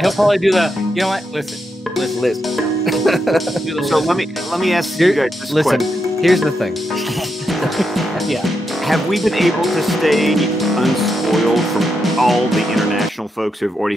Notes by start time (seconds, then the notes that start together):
Already playing: G#3 B3 D#4 B4
0.04 open hi-hat
0.52 G#3 B3 D#4, open hi-hat
0.76 G#3 B3 D#4
1.00 open hi-hat
1.48 open hi-hat
1.86 cross-stick
1.96 F#4, open hi-hat
2.44 G#3 B3 D#4, open hi-hat
2.58 D#4, cross-stick
2.92 G#3 B3 D#4, open hi-hat
3.30 G#3 B3 D#4
3.40 open hi-hat
3.64 D#5
3.78 cross-stick
3.88 open hi-hat
4.36 G#3 B3 D#4, open hi-hat
4.60 G#3 B3 D#4
4.84 open hi-hat
5.32 open hi-hat
5.70 cross-stick
5.80 F#4, open hi-hat
6.04 F#4
6.18 F#4
6.28 G#3 B3 D#4, open hi-hat
6.42 cross-stick
6.76 open hi-hat
6.90 G#3 B3 D#4
7.24 open hi-hat
7.48 G#1 G#3 B3 D#4 B4, snare, riser, shaker
7.62 cross-stick, closed hi-hat
7.72 G#1, open hi-hat, shaker
7.96 G#1, snare, shaker
8.20 G#3 B3 D#4, open hi-hat, shaker
8.34 snare
8.44 G#3 B3 D#4, snare, shaker
8.68 F#1, snare, open hi-hat, shaker
8.92 snare, shaker
9.16 open hi-hat, shaker
9.30 G#1
9.40 snare, shaker
9.54 cross-stick
9.63 G#1 F#4, open hi-hat, shaker
9.78 snare
9.88 G#1, snare, shaker
10.12 G#3 B3 D#4, open hi-hat, shaker
10.26 D#4
10.36 snare, shaker
10.50 snare
10.60 F#1 G#3 B3 D#4, open hi-hat, shaker
10.84 snare, shaker
10.98 G#1 G#3 B3 D#4, closed hi-hat
11.08 snare, open hi-hat, shaker
11.22 G#1, snare
11.32 G#1, snare, shaker
11.46 closed hi-hat
11.56 G#1, snare, open hi-hat, shaker
11.80 G#1, snare, shaker
12.04 G#3 B3 D#4, snare, open hi-hat, shaker
12.18 snare
12.28 snare, shaker
12.51 F#1, snare, open hi-hat, shaker
12.76 snare, shaker
12.99 G#3 B3 D#4, snare, open hi-hat, shaker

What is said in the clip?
He'll probably do the. You know what? Listen, listen. listen. You know? So listen. let me let me ask you guys this listen. question: Here's the thing. Have we been able to stay unspoiled from all the international folks who have already